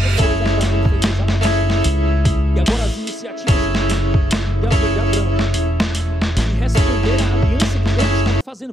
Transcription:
Already playing: F#1 A3 C#4 E4 G#4, reverse cymbal
0.18 F#1 A3 C#4 E4, kick, closed hi-hat
0.23 G#4
0.46 snare
0.61 snare, closed hi-hat
0.85 kick
1.02 snare, closed hi-hat
1.28 snare
1.41 A3 C#4 E4, snare, closed hi-hat
1.46 G#4
1.70 snare
1.84 C#2, closed hi-hat
2.25 kick, closed hi-hat
2.66 A1, snare, open hi-hat
3.07 closed hi-hat
3.47 F#1 A3 C#4 E4, kick, closed hi-hat
3.52 G#4
3.75 snare
3.90 snare, closed hi-hat
4.14 kick
4.31 snare, closed hi-hat
4.71 A3 C#4 E4, kick, closed hi-hat
4.75 G#4
5.13 closed hi-hat
5.39 snare
5.54 E1, closed hi-hat
5.80 snare
5.95 closed hi-hat
6.22 snare
6.36 A1, snare, closed hi-hat
6.75 F#1 A3 C#4 E4, kick, closed hi-hat
6.80 G#4
7.03 snare
7.18 snare, closed hi-hat
7.43 kick
7.60 snare, closed hi-hat
7.86 snare
7.99 A3 C#4 E4, snare, closed hi-hat
8.04 G#4
8.26 snare

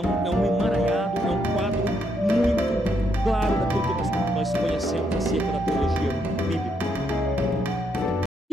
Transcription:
0.03 F2 C4 D#4 F4 D#5 F5 G#5, high conga, high timbale
0.32 A#1 A#3 D4 F4 A#4 D5 F5, high conga, high timbale
0.60 A#1 A#3 D4 F4 A#4 D5 F5, high conga, high timbale
0.73 A#1 A#3 D4 F4 A#4 D5 F5, high conga, high timbale
0.88 G5, high conga, high timbale
1.02 high conga
1.16 G3 A#3 D4 F4, high conga, high timbale, low timbale
1.23 G3 A#3 D4 F4
1.30 A#1, high conga
1.44 D#5, high conga, low conga, high timbale
1.58 high conga, low conga, high timbale
1.71 A1, high conga, low timbale
1.86 G3 A#3 D4 F4, high conga, high timbale
2.01 E5, high conga, high timbale
2.15 D5, high conga
2.29 G3 B3 C4 E4, high conga, high timbale, low timbale
2.43 D2 G3 B3 C4 E4, high conga, high timbale
2.57 F#3 A3 C4 E4 C5, high conga, high timbale
2.71 A1 B4, high conga
2.85 G1 F#3 A3 C4 E4, high conga, high timbale, low timbale
3.00 high conga
3.14 G5, high conga, high timbale
3.28 high conga
3.42 A3 B3 D4 E4, high conga, high timbale, low timbale
3.49 A3 B3 D4 E4
3.56 B1, high conga
3.70 B5, high conga, low conga, high timbale
3.84 A5, high conga, low conga, high timbale
3.98 B1 G5, high conga, low timbale
4.13 A3 B3 D4 E4 F5, high conga, high timbale
4.27 high conga, high timbale
4.40 D5, high conga
4.54 A3 B3 D4 F4, high conga, high timbale, low timbale
4.68 E2 A3 B3 D4 G4, high conga, high timbale
4.83 G#3 B3 D4 F#4 E5, high conga, high timbale
4.98 high conga, low timbale
5.11 A1 G#3 B3 D4 F#4, high conga, low timbale
5.25 high conga, low timbale
5.39 G5, high conga, high timbale
5.54 high conga
5.67 B3 C4 E4 G4, high conga, high timbale, low timbale
5.74 B3 C4 E4 G4
5.82 E2, high conga
5.96 E5, high conga, low conga, high timbale
6.10 high conga, low conga, high timbale
6.24 F#2, high conga, low timbale
6.38 B3 C4 E4 G4, high conga, high timbale
6.52 F#5, high conga, high timbale
6.67 E5, high conga
6.80 A#3 C#4 E4 G#4, high conga, high timbale, low timbale
6.95 C#2 A#3 C#4 E4 G#4, high conga, high timbale
7.09 A#3 C#4 E4 G#4 D#5, high conga, high timbale
7.23 C#5, high conga
7.37 B1 A#3 C#4 E4 G#4, high conga, high timbale, low timbale
7.52 high conga
7.66 F#5, high conga, high timbale
7.81 high conga
7.94 B3 D4 F#4 A4, high conga, high timbale, low timbale
8.01 B3 D4 F#4 A4
8.08 F#2, high conga
8.22 high conga, low conga

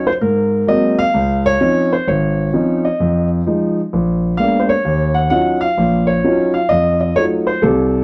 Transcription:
0.07 C5
0.21 G#2 A#4
0.67 F#3 G#3 A#3 C4 D#5
0.99 F5
1.14 C#2
1.46 C#5
1.60 F3 C4 C#4 D#4
1.93 C5
2.08 G#1 C#5
2.53 F3 C4 C#4 D#4
2.85 D#5
3.00 F2
3.47 F3 G#3 D#4
3.93 A#1
4.37 G#3 A#3 B3 D4 F5
4.60 C5
4.69 C#5
4.85 D#2
5.14 F#5
5.30 F#3 C#4 D#4 F4 F#5
5.61 F5
5.77 A#1 A#2
6.07 C#5
6.24 F#3 C#4 D#4 F4
6.54 F5
6.69 F2 D#5
7.01 D#5
7.16 F#3 A3 D#4 F4 C#5
7.47 C5
7.62 C2 C3 A4

